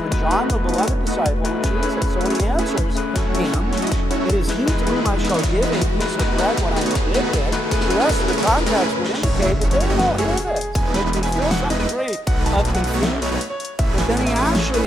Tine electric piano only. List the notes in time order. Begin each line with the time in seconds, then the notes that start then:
Already playing: E3 G#3 D#4 E4 B4 D#5
0.10 A3 D#4 F#4
0.14 B4
1.44 A3 D#4 F#4 B4
1.62 A3 C#4 G#4 B4
2.96 A3 C#4 G#4 B4
3.13 F#3 C#4 E4 A4
4.47 G#3 D#4 E4 B4
4.66 E3 G#3 B4 D#5
5.99 G#3 D#4 E4 B4
6.18 A3 D#4 F#4 B4
7.51 A3 D#4 F#4 B4
7.69 A3 C#4 G#4 B4